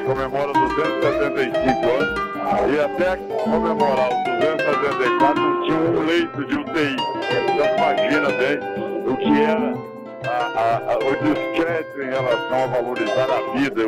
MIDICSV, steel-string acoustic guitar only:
0, 0, Header, 1, 2, 480
1, 0, Start_track
1, 0, Key_signature, 0, "major"
1, 0, Tempo, 484262
1, 58, Time_signature, 4, 2, 24, 8
1, 13449, End_track
2, 0, Start_track
2, 0, Title_t, "Steel-string acoustic guitar"
2, 0, Program_c, 0, 25
2, 0, Note_on_c, 0, 55, 58
2, 0, Note_on_c, 0, 67, 65
2, 61, Note_on_c, 0, 48, 76
2, 383, Note_off_c, 0, 67, 0
2, 387, Note_on_c, 0, 67, 57
2, 507, Note_off_c, 0, 48, 0
2, 550, Note_on_c, 0, 48, 79
2, 869, Note_on_c, 0, 64, 66
2, 991, Note_off_c, 0, 48, 0
2, 1016, Note_on_c, 0, 48, 76
2, 1342, Note_off_c, 0, 67, 0
2, 1364, Note_on_c, 0, 67, 61
2, 1464, Note_off_c, 0, 48, 0
2, 1498, Note_on_c, 0, 52, 62
2, 1818, Note_off_c, 0, 52, 0
2, 1841, Note_on_c, 0, 53, 61
2, 1962, Note_off_c, 0, 64, 0
2, 1970, Note_off_c, 0, 67, 0
2, 1974, Note_off_c, 0, 55, 0
2, 1987, Note_on_c, 0, 55, 76
2, 1988, Note_off_c, 0, 53, 0
2, 2325, Note_on_c, 0, 62, 56
2, 2429, Note_off_c, 0, 55, 0
2, 2489, Note_on_c, 0, 55, 79
2, 2799, Note_on_c, 0, 67, 66
2, 2920, Note_off_c, 0, 55, 0
2, 2953, Note_on_c, 0, 55, 77
2, 3270, Note_on_c, 0, 69, 65
2, 3354, Note_off_c, 0, 69, 0
2, 3354, Note_on_c, 0, 71, 63
2, 3391, Note_off_c, 0, 55, 0
2, 3423, Note_on_c, 0, 57, 66
2, 3729, Note_off_c, 0, 57, 0
2, 3733, Note_on_c, 0, 55, 66
2, 3885, Note_off_c, 0, 67, 0
2, 3888, Note_off_c, 0, 62, 0
2, 3889, Note_on_c, 0, 53, 72
2, 3892, Note_off_c, 0, 55, 0
2, 3903, Note_off_c, 0, 71, 0
2, 4220, Note_on_c, 0, 65, 54
2, 4338, Note_off_c, 0, 53, 0
2, 4352, Note_on_c, 0, 53, 74
2, 4671, Note_on_c, 0, 60, 66
2, 4809, Note_off_c, 0, 53, 0
2, 4822, Note_on_c, 0, 53, 86
2, 5141, Note_off_c, 0, 60, 0
2, 5153, Note_on_c, 0, 60, 62
2, 5284, Note_off_c, 0, 53, 0
2, 5309, Note_off_c, 0, 60, 0
2, 5317, Note_on_c, 0, 53, 85
2, 5324, Note_on_c, 0, 60, 65
2, 5621, Note_off_c, 0, 60, 0
2, 5633, Note_on_c, 0, 60, 67
2, 5772, Note_off_c, 0, 53, 0
2, 5794, Note_off_c, 0, 65, 0
2, 5798, Note_on_c, 0, 48, 79
2, 6121, Note_off_c, 0, 60, 0
2, 6131, Note_on_c, 0, 60, 62
2, 6251, Note_off_c, 0, 48, 0
2, 6281, Note_on_c, 0, 48, 79
2, 6594, Note_off_c, 0, 60, 0
2, 6606, Note_on_c, 0, 60, 68
2, 6732, Note_off_c, 0, 48, 0
2, 6758, Note_on_c, 0, 48, 86
2, 7081, Note_on_c, 0, 64, 62
2, 7154, Note_off_c, 0, 64, 0
2, 7154, Note_on_c, 0, 67, 53
2, 7210, Note_off_c, 0, 48, 0
2, 7242, Note_on_c, 0, 48, 77
2, 7246, Note_off_c, 0, 60, 0
2, 7256, Note_on_c, 0, 60, 67
2, 7561, Note_off_c, 0, 67, 0
2, 7574, Note_on_c, 0, 67, 64
2, 7692, Note_off_c, 0, 48, 0
2, 7702, Note_on_c, 0, 55, 76
2, 7710, Note_off_c, 0, 60, 0
2, 7714, Note_on_c, 0, 62, 64
2, 7721, Note_off_c, 0, 67, 0
2, 7725, Note_on_c, 0, 67, 59
2, 7728, Note_on_c, 0, 71, 72
2, 8037, Note_off_c, 0, 71, 0
2, 8049, Note_on_c, 0, 71, 69
2, 8162, Note_off_c, 0, 55, 0
2, 8187, Note_on_c, 0, 55, 83
2, 8525, Note_off_c, 0, 67, 0
2, 8536, Note_on_c, 0, 67, 69
2, 8645, Note_off_c, 0, 55, 0
2, 8684, Note_on_c, 0, 55, 86
2, 9002, Note_off_c, 0, 67, 0
2, 9013, Note_on_c, 0, 67, 66
2, 9134, Note_off_c, 0, 55, 0
2, 9163, Note_on_c, 0, 57, 74
2, 9486, Note_off_c, 0, 57, 0
2, 9492, Note_on_c, 0, 59, 74
2, 9622, Note_off_c, 0, 62, 0
2, 9629, Note_off_c, 0, 71, 0
2, 9632, Note_off_c, 0, 67, 0
2, 9649, Note_on_c, 0, 48, 69
2, 9650, Note_off_c, 0, 59, 0
2, 9667, Note_on_c, 0, 72, 59
2, 9967, Note_on_c, 0, 64, 46
2, 10097, Note_off_c, 0, 48, 0
2, 10121, Note_on_c, 0, 48, 66
2, 10451, Note_on_c, 0, 67, 57
2, 10574, Note_off_c, 0, 48, 0
2, 10607, Note_off_c, 0, 67, 0
2, 10611, Note_on_c, 0, 48, 74
2, 10611, Note_on_c, 0, 67, 62
2, 10931, Note_off_c, 0, 67, 0
2, 10942, Note_on_c, 0, 67, 52
2, 11061, Note_off_c, 0, 48, 0
2, 11091, Note_off_c, 0, 64, 0
2, 11096, Note_on_c, 0, 48, 66
2, 11114, Note_on_c, 0, 64, 58
2, 11418, Note_off_c, 0, 67, 0
2, 11437, Note_on_c, 0, 67, 57
2, 11544, Note_off_c, 0, 48, 0
2, 11565, Note_off_c, 0, 64, 0
2, 11566, Note_off_c, 0, 67, 0
2, 11578, Note_on_c, 0, 48, 68
2, 11587, Note_off_c, 0, 72, 0
2, 11591, Note_on_c, 0, 72, 63
2, 11909, Note_on_c, 0, 64, 54
2, 12026, Note_off_c, 0, 48, 0
2, 12074, Note_on_c, 0, 48, 70
2, 12368, Note_off_c, 0, 64, 0
2, 12380, Note_on_c, 0, 64, 57
2, 12470, Note_off_c, 0, 64, 0
2, 12470, Note_on_c, 0, 67, 49
2, 12515, Note_off_c, 0, 48, 0
2, 12538, Note_off_c, 0, 67, 0
2, 12547, Note_on_c, 0, 48, 72
2, 12552, Note_on_c, 0, 67, 57
2, 12850, Note_off_c, 0, 67, 0
2, 12854, Note_on_c, 0, 64, 55
2, 12946, Note_off_c, 0, 64, 0
2, 12946, Note_on_c, 0, 67, 53
2, 12993, Note_off_c, 0, 48, 0
2, 13040, Note_on_c, 0, 48, 72
2, 13045, Note_on_c, 0, 64, 54
2, 13340, Note_off_c, 0, 67, 0
2, 13352, Note_on_c, 0, 67, 57
2, 13449, Note_off_c, 0, 48, 0
2, 13449, Note_off_c, 0, 64, 0
2, 13449, Note_off_c, 0, 67, 0
2, 13449, Note_off_c, 0, 72, 0
2, 13449, End_track
0, 0, End_of_file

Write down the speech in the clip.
comemora 275 anos e até comemorar os 274 não tinha um leito de UTI. Então imagina bem o que era a, a, a, o descrédito em relação a valorizar a vida,